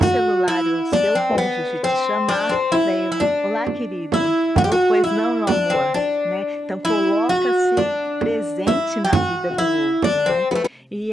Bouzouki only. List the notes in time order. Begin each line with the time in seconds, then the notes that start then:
0.03 F#4
0.48 E4
0.93 D4
1.15 C4
1.38 B3
1.84 C4
2.29 D4
2.49 C4
2.72 E4
3.12 E4
3.20 D4
4.14 E4
4.58 F#4
4.64 G4
4.72 F#4
5.04 E4
5.47 D4
5.70 C4
5.94 D4
6.85 E4
7.29 F#4
7.77 D4
8.68 E4
9.05 G4
9.13 F#4
9.58 E4
10.04 D4
10.26 C4
10.51 B3
10.55 A3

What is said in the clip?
celular e o seu cônjuge te chamar, daí, olá, querido. Ou pois não, meu amor, né? Então coloca-se presente na vida do outro, né? E